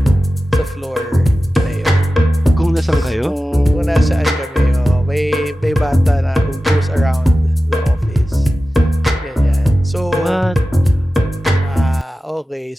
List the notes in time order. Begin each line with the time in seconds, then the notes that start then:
0.06 F#1, kick, shaker
0.24 shaker
0.37 shaker
0.53 kick, cross-stick, shaker
0.66 shaker
0.83 shaker
0.96 cross-stick, shaker
1.13 F1, shaker
1.26 kick, mid tom, shaker
1.43 shaker
1.55 G#1, kick, cross-stick, mid tom, open hi-hat
1.73 shaker
1.86 F#1, cross-stick, clap, shaker
2.03 shaker
2.16 D#2, cross-stick
2.34 shaker
2.46 D#2, kick, shaker
2.64 shaker
2.77 open hi-hat, shaker
2.93 kick, cross-stick, shaker
3.06 shaker
3.23 shaker
3.36 shaker
3.53 C#2, shaker
3.66 kick, mid tom, shaker
3.83 shaker
3.95 D#2, kick, cross-stick, mid tom, shaker
4.13 shaker
4.26 cross-stick, clap, shaker
4.43 shaker
4.56 C#2, cross-stick, shaker
4.74 shaker
4.86 F#1, kick, shaker
5.17 shaker
5.33 cross-stick, shaker
5.46 shaker
5.63 mid tom
5.76 kick, cross-stick, mid tom, shaker
5.93 F1, shaker
6.06 kick, shaker
6.35 G#1, kick, cross-stick, shaker
6.53 shaker
6.66 F#1, cross-stick, clap, shaker
6.96 D#2, shaker
7.14 shaker
7.26 D#2, kick, shaker
7.56 shaker
7.73 cross-stick, shaker
7.86 kick, shaker
8.02 mid tom
8.16 kick, mid tom, shaker
8.33 C#2, shaker
8.46 kick, shaker
8.75 D#2, kick, cross-stick, shaker
8.92 shaker
9.06 kick, cross-stick, clap, shaker
9.36 C#2, shaker
9.54 shaker
9.66 F#1, kick, shaker
9.96 shaker
10.13 cross-stick, shaker
10.26 shaker
10.42 mid tom
10.56 kick, cross-stick, mid tom, shaker
10.73 F1, shaker
10.86 kick, shaker
11.15 G#1, kick, cross-stick, shaker
11.33 shaker
11.46 F#1, cross-stick, clap, shaker
11.76 D#2, shaker
11.94 shaker